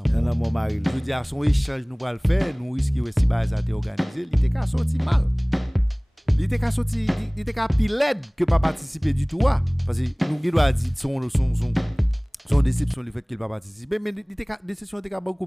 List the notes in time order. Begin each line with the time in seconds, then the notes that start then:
0.05 D#2, kick, closed hi-hat
0.32 closed hi-hat
0.44 closed hi-hat
0.70 closed hi-hat
0.85 snare, closed hi-hat
1.24 closed hi-hat
1.47 C#2, kick, closed hi-hat
1.65 closed hi-hat
2.00 closed hi-hat
2.25 A#1, kick, closed hi-hat
2.40 snare, closed hi-hat
2.78 C#2, closed hi-hat
3.06 closed hi-hat
3.17 A#1, kick, closed hi-hat
3.43 closed hi-hat
3.57 closed hi-hat
3.83 closed hi-hat
3.98 snare, closed hi-hat
4.33 A#1, kick, closed hi-hat
4.62 closed hi-hat
4.73 D#2
4.78 closed hi-hat
5.00 snare
5.11 B1, kick, closed hi-hat
5.38 closed hi-hat
5.52 snare, closed hi-hat
5.75 kick
5.90 closed hi-hat
6.18 closed hi-hat
6.28 G#1, kick, closed hi-hat
6.54 closed hi-hat
6.67 closed hi-hat
6.93 closed hi-hat
7.07 snare, closed hi-hat
7.47 closed hi-hat
7.70 F#1, kick, closed hi-hat
7.88 closed hi-hat
8.23 closed hi-hat
8.48 F1, kick, closed hi-hat
8.64 snare, closed hi-hat
9.02 F#1, closed hi-hat
9.29 closed hi-hat
9.40 F1, kick, closed hi-hat
9.67 closed hi-hat
9.79 closed hi-hat
10.06 closed hi-hat
10.20 snare, closed hi-hat
10.44 closed hi-hat
10.56 F1, kick, closed hi-hat
10.85 closed hi-hat
11.00 closed hi-hat
11.22 closed hi-hat
11.35 A1, kick, closed hi-hat
11.62 closed hi-hat
11.75 snare, closed hi-hat
11.99 kick, closed hi-hat
12.13 closed hi-hat
12.40 closed hi-hat
12.52 A#1, kick, closed hi-hat
12.78 closed hi-hat
12.90 closed hi-hat